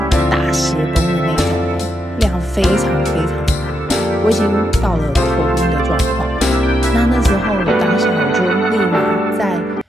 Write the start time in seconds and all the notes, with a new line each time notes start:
Already playing: A2 C#4 E4 G4 A4 E5
0.11 D2 D3 F3 C4 D4 E4 F4 A4 D5 E5, kick, closed hi-hat, tambourine
0.53 A4, closed hi-hat
0.96 kick, closed hi-hat, tambourine
1.36 F2 C4 E4 F4 A4 D5, snare, closed hi-hat, tambourine
1.80 closed hi-hat, tambourine
2.21 C2, kick, closed hi-hat
2.62 D2 D3 G3 A#3 C4 C#4 D4 F4 G4 A#4 C5, kick, closed hi-hat, tambourine
2.69 D4
3.00 A#4
3.05 A4, closed hi-hat
3.48 G4, kick, closed hi-hat, tambourine
3.69 A4
3.89 F2 A#3 D4 F4 G4 A4, snare, closed hi-hat, tambourine
4.31 G3 C4 D4 A4, closed hi-hat, tambourine
4.73 A#1 A#4, kick, closed hi-hat
4.89 F#4
4.95 G4
5.15 C2 C3 F3 A3 C4 F4 G#4 C5, kick, closed hi-hat, tambourine
5.22 A4
5.38 A4
5.57 C5, closed hi-hat
5.80 D5
5.99 C5, kick, closed hi-hat, tambourine
6.21 D5
6.40 C2 C3 G3 A#3 C4 D4 D#4 E4 G4 C5 E5, snare, closed hi-hat, tambourine
6.48 E4
6.63 G5
6.83 E5, closed hi-hat, tambourine
7.04 G4
7.25 F1 C5, kick, closed hi-hat
7.66 G2 A3 B3 D4 F#4 G4 B4 F#5
8.51 D4 A4
8.92 A3 D4 F#4 G4 A4
9.77 B3 D4 G4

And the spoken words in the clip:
大血崩的那种哦，量非常非常的大，我已经到了头晕的状况。那那时候当下我就立马在